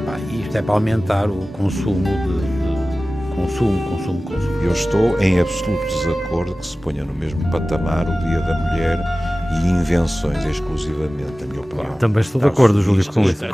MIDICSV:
0, 0, Header, 1, 5, 480
1, 0, Start_track
1, 0, Key_signature, -1, "major"
1, 0, Tempo, 1226994
1, 661, Tempo, 1287554
1, 662, Time_signature, 4, 2, 24, 8
1, 1141, Tempo, 1357466
1, 1621, Tempo, 1466993
1, 2101, Tempo, 1612903
1, 2581, Tempo, 1680672
1, 4214, End_track
2, 0, Start_track
2, 0, Title_t, "Alto saxophone"
2, 0, Program_c, 0, 65
2, 0, Note_on_c, 0, 55, 78
2, 185, Note_off_c, 0, 55, 0
2, 997, Note_on_c, 0, 64, 60
2, 1139, Note_off_c, 0, 64, 0
2, 1145, Note_on_c, 0, 67, 80
2, 1590, Note_off_c, 0, 67, 0
2, 1609, Note_on_c, 0, 69, 58
2, 1617, Note_on_c, 0, 70, 88
2, 1623, Note_off_c, 0, 69, 0
2, 1937, Note_off_c, 0, 70, 0
2, 1941, Note_on_c, 0, 72, 97
2, 2407, Note_off_c, 0, 72, 0
2, 2591, Note_on_c, 0, 77, 74
2, 3562, Note_off_c, 0, 77, 0
2, 4214, End_track
3, 0, Start_track
3, 0, Title_t, "Tine electric piano"
3, 0, Program_c, 1, 4
3, 0, Control_c, 1, 64, 127
3, 0, Note_on_c, 1, 52, 46
3, 0, Note_on_c, 1, 57, 44
3, 0, Note_on_c, 1, 60, 43
3, 0, Note_on_c, 1, 62, 44
3, 0, Note_on_c, 1, 66, 52
3, 181, Note_on_c, 1, 69, 37
3, 341, Note_on_c, 1, 72, 37
3, 487, Note_off_c, 1, 69, 0
3, 503, Note_on_c, 1, 74, 38
3, 594, Note_off_c, 1, 72, 0
3, 647, Note_off_c, 1, 52, 0
3, 652, Note_on_c, 1, 52, 46
3, 662, Note_off_c, 1, 57, 0
3, 662, Note_on_c, 1, 58, 41
3, 664, Note_off_c, 1, 60, 0
3, 667, Note_off_c, 1, 62, 0
3, 667, Control_c, 1, 64, 0
3, 669, Note_off_c, 1, 66, 0
3, 674, Note_on_c, 1, 60, 44
3, 681, Note_on_c, 1, 61, 45
3, 690, Note_on_c, 1, 67, 52
3, 727, Control_c, 1, 64, 127
3, 754, Note_off_c, 1, 74, 0
3, 1460, Note_off_c, 1, 58, 0
3, 1464, Note_on_c, 1, 58, 35
3, 1465, Note_off_c, 1, 60, 0
3, 1469, Note_on_c, 1, 60, 34
3, 1472, Note_on_c, 1, 64, 39
3, 2547, Note_on_c, 1, 41, 51
3, 2566, Note_on_c, 1, 53, 48
3, 2577, Note_off_c, 1, 52, 0
3, 2582, Note_off_c, 1, 58, 0
3, 2584, Note_on_c, 1, 57, 47
3, 2585, Note_off_c, 1, 60, 0
3, 2585, Control_c, 1, 64, 0
3, 2586, Note_off_c, 1, 64, 0
3, 2588, Note_off_c, 1, 61, 0
3, 2592, Note_off_c, 1, 67, 0
3, 2601, Note_on_c, 1, 52, 45
3, 2620, Note_on_c, 1, 67, 54
3, 2637, Control_c, 1, 64, 127
3, 3530, Note_off_c, 1, 41, 0
3, 3549, Note_off_c, 1, 53, 0
3, 3566, Note_off_c, 1, 57, 0
3, 3583, Note_off_c, 1, 52, 0
3, 3602, Note_off_c, 1, 67, 0
3, 4214, End_track
4, 0, Start_track
4, 0, Title_t, "Upright bass"
4, 0, Program_c, 2, 32
4, 0, Note_on_c, 2, 38, 71
4, 322, Note_off_c, 2, 38, 0
4, 342, Note_on_c, 2, 42, 53
4, 490, Note_off_c, 2, 42, 0
4, 507, Note_on_c, 2, 37, 54
4, 655, Note_off_c, 2, 37, 0
4, 661, Note_on_c, 2, 36, 69
4, 1446, Note_off_c, 2, 36, 0
4, 1624, Note_on_c, 2, 31, 73
4, 2570, Note_off_c, 2, 31, 0
4, 2579, Note_on_c, 2, 29, 72
4, 3550, Note_off_c, 2, 29, 0
4, 4214, End_track
5, 0, Start_track
5, 0, Title_t, "Muted upright bass strokes"
5, 1462, Note_on_c, 9, 29, 29
5, 1497, Note_off_c, 9, 29, 0
5, 4214, End_track
0, 0, End_of_file